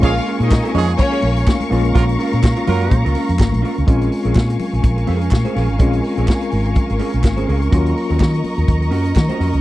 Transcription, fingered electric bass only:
X:1
M:4/4
L:1/16
Q:"Swing 16ths" 1/4=125
K:Bbm
V:1 name="Fingered electric bass" clef=bass
B,,,2 z B,,2 z F,,2 z2 B,,,2 z2 B,,,2 | B,,,2 z B,,2 z G,,2 B,, D,, z F,, A,,, B,,, z D,, | B,,,2 z B,,, B,,2 z B,,, B,,,2 F,,2 B,, z B,,, A,,, | B,,,2 z B,,, z2 A,,,2 z A,,, z B,,, A,,,2 D,,2 |
E,,2 z E,, E,2 z E,, E,,2 G,,2 E, z F,, D,, |]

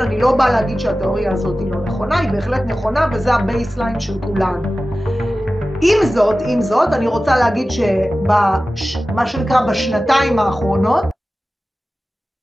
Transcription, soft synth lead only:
X:1
M:4/4
L:1/16
Q:1/4=108
K:Eblyd
V:1 name="Soft synth lead"
d4 c4 B6 z2 | z16 | G4 B2 A2 G4 e4 | d6 G2 B6 z2 |
z4 c4 B4 B3 z |]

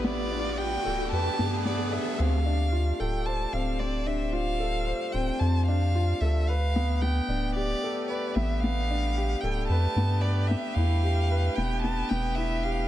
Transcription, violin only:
X:1
M:4/4
L:1/8
Q:1/4=112
K:Ddor
V:1 name="Violin"
d2 g2 a2 d e | f3 g a f d e | f3 g a f2 e | f2 g2 d2 d e |
f3 g a2 d e | f3 g a g e f |]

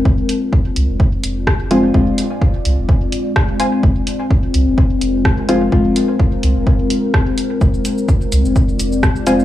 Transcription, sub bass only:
X:1
M:4/4
L:1/16
Q:"Swing 16ths" 1/4=127
K:Fdor
V:1 name="Sub bass" clef=bass
F,,, z4 z C,, F,,,3 F,,,6 | F,,, z4 z C,, F,,,3 z6 | F,,, z4 z C,, F,,,3 F,,,6 | F,,, z4 z C,, F,,,3 z6 |
F,,, z4 z C,, F,,,3 F,,,6 |]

